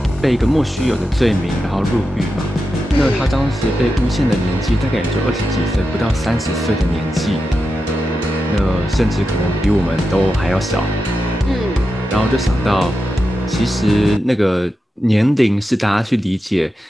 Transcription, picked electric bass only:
X:1
M:4/4
L:1/8
Q:1/4=85
K:G#m
V:1 name="Picked electric bass" clef=bass
F,,, F,,, F,,, F,,, F,,, F,,, =G,,,2 | G,,, G,,, G,,, G,,, G,,, G,,, G,,, G,,, | D,, D,, D,, D,, D,, D,, D,, D,, | G,,, G,,, G,,, G,,, G,,, G,,, G,,, A,,, |
B,,, B,,, B,,, B,,, B,,, B,,, B,,, A,,, |]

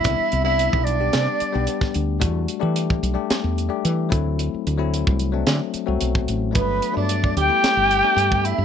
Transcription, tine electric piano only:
X:1
M:4/4
L:1/16
Q:1/4=111
K:G
V:1 name="Tine electric piano"
[G,B,DE]3 [G,B,DE]4 [G,B,DG]4 [G,B,DG]4- [G,B,DG] | [G,A,DF]3 [G,A,DG]4 [G,A,DG]4 [G,A,DG]3 [F,A,CE]2- | [F,A,CE]3 [F,A,CE]4 [F,A,CD]4 [F,A,CF]4- [F,A,CF] | [F,A,B,D]3 [F,A,B,D]4 [G,A,B,E]4 [G,A,B,D]4- [G,A,B,D] |]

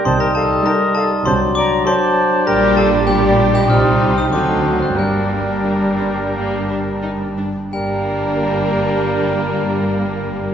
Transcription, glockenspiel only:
X:1
M:4/4
L:1/16
Q:1/4=91
K:Gm
V:1 name="Glockenspiel"
c' b a2 b2 a2 c'2 d'2 c'4 | b2 a2 g3 g f'3 e' d'3 ^f' | g12- g2 z2 | g16 |]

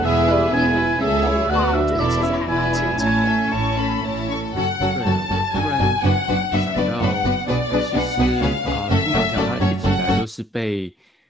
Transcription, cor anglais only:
X:1
M:3/4
L:1/8
Q:1/4=124
K:A
V:1 name="Cor anglais"
e2 g2 e2 | f e d e g2 | g2 a2 z2 | [K:F#m] z6 |
z6 | z6 | z6 |]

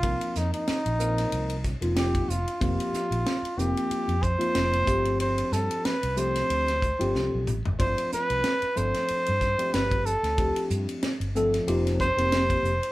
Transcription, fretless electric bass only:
X:1
M:4/4
L:1/16
Q:"Swing 16ths" 1/4=93
K:Gphr
V:1 name="Fretless electric bass" clef=bass
C,, z F,, z2 B,,,3 C,,3 F,,,3 F,,, z | F,,, z2 B,,, z2 F,,, z2 F,,2 z F,,,2 G,,,2- | G,,,2 G,, z2 C,,3 D,,3 G,,, C,, =B,,, =A,,, G,,, | G,,, z2 C,, z2 G,,, z2 G,,2 z G,,,3 D,,- |
D,, z G,, z2 G,,,3 F,,,3 F,,,3 F,,, z |]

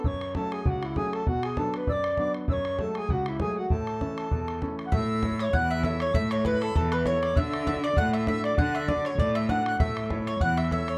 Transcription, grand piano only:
X:1
M:4/4
L:1/8
Q:"Swing" 1/4=197
K:A
V:1 name="Grand piano"
F,,2 [F,A,C]2 C,,2 [F,A,C]2 | B,,2 [F,B,D]2 F,,2 [F,B,D]2 | F,,2 [F,G,A,]2 C,,2 [F,G,A,]2 | A,,2 [E,A,C]2 E,,2 [E,A,C]2 |
A,2 [EAc]2 E,2 [EAc]2 | A,2 [EAc]2 E,2 [EAc]2 | D,2 [DFA]2 A,2 [DFA]2 | D,2 [DFA]2 A,2 [DFA]2 |
A,2 [EAc]2 E,2 [EAc]2 |]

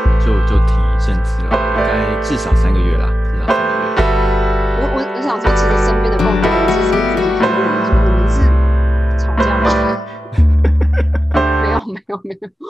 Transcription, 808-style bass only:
X:1
M:4/4
L:1/8
Q:1/4=61
K:Ador
V:1 name="808-style bass" clef=bass
A,,, A,,,4 A,,,2 z | G,,,2 z G,,,4 z | A,,, C,,3 z D,,3 |]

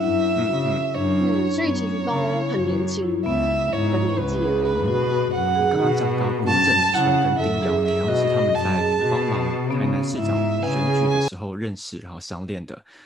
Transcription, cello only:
X:1
M:7/8
L:1/8
Q:1/4=130
K:F#m
V:1 name="Cello" clef=bass
F,,2 C, z F,,3 | F,,2 C, z F,,3 | C,,2 G,,2 C,,3 | B,,2 F,,2 B,,3 |
F,,2 C,2 F,,3 | B,,2 F,,2 B,,3 | C,2 G,,2 C,3 |]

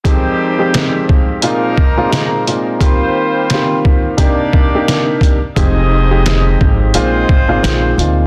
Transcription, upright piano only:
X:1
M:4/4
L:1/16
Q:"Swing 16ths" 1/4=87
K:Fdor
V:1 name="Upright piano"
[F,,A,CEG]3 [F,,A,CEG]4- [F,,A,CEG] [B,,A,CEF]2 z [B,,A,CEF] [B,,A,EF]2 [B,,A,CEF]2 | [E,B,CFG]4 [E,B,CFG]4 [C,B,DEG]3 [C,B,DEG]4 z | [F,,A,CEG]3 [F,,A,CEG]4- [F,,A,CEG] [B,,A,CEF]2 z [B,,A,CEF] [B,,A,CEF]2 [B,,A,CEF]2 |]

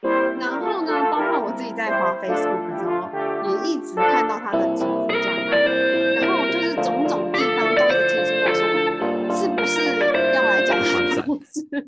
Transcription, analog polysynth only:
X:1
M:4/4
L:1/16
Q:1/4=107
K:Cmix
V:1 name="Analog polysynth"
[G,Ec]2 z [G,EB] [A,FA] z [A,FA]2 [G,EB]2 z3 [G,Ec]2 z | [F,DA]2 z [G,EG] [D,A,F] z [D,A,G]4 z2 [F,DA]2 z2 | z16 | z16 |
z16 |]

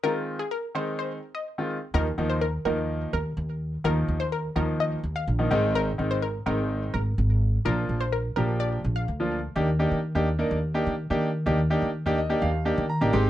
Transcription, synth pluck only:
X:1
M:4/4
L:1/16
Q:1/4=126
K:Eb
V:1 name="Synth pluck"
B z2 A B2 c z c z2 e2 z3 | B z2 c B2 B z3 B z4 z | B z2 c B2 B z e z2 f2 z3 | B z2 c B2 B z3 B z4 z |
B z2 c B2 B z d z2 f2 z3 | z16 | z16 |]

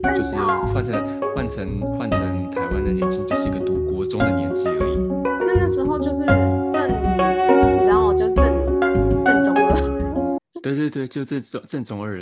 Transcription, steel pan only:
X:1
M:7/8
L:1/16
Q:1/4=101
K:F#
V:1 name="Steel pan"
f3 e3 d2 c4 z2 | d3 B3 c2 d4 z2 | e3 d c3 B A4 z2 | e3 d3 c2 A4 z2 |
c3 e3 f2 g4 z2 |]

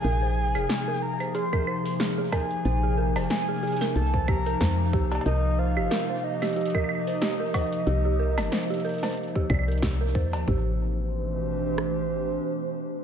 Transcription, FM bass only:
X:1
M:4/4
L:1/16
Q:"Swing 16ths" 1/4=92
K:Clyd
V:1 name="FM bass" clef=bass
_B,,,3 =F,,, z12 | _B,,,3 =F,,, z4 C,,4 =F,,2 C,,2 | C,,3 G,,, z12 | C,,3 G,,, z6 C,,2 C,,2 =F,, _E,, |
A,,,12 z4 |]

